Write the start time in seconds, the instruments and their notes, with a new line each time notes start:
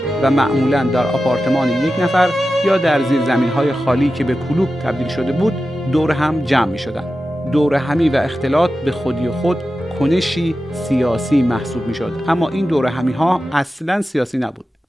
Already playing: harp C4
0.03 harp G#1 G#2, viola G#4
0.50 harp F3
0.95 harp G#3 C4 F4, viola C5
1.40 harp G#3
1.87 harp A#2, viola C#5
2.34 harp A#3 C#4
2.84 harp C3, viola E4
3.36 harp A#3 C4
3.88 harp F1 F2, viola F4
4.41 harp C3
4.91 harp F3 G#3 C4
5.43 harp F3
5.95 harp F2
6.45 harp C3
6.96 harp F3 G#3 C4
7.46 harp F3
7.95 harp F2, viola F4
8.19 viola G4
8.40 harp C3, viola G#4
8.65 viola A#4
8.86 harp F3 G#3 C4, viola G#4
9.33 harp F3
9.78 harp F2, viola A#4
10.23 harp C3, viola G#4
10.46 viola G4
10.68 harp F3 G#3 C4, viola G#4
11.15 harp F3
11.59 harp E2, viola G4
12.05 harp E3
12.50 harp G3 C4, viola C4
12.96 harp G3
13.40 harp F2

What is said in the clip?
و معمولا در آپارتمان یک نفر یا در زیر زمین های خالی که به کلوب تبدیل شده بود دور هم جمع می شدند. دور همی و اختلاط به خودی خود کنشی سیاسی محسوب می شد اما این دور همی ها اصلا سیاسی نبود.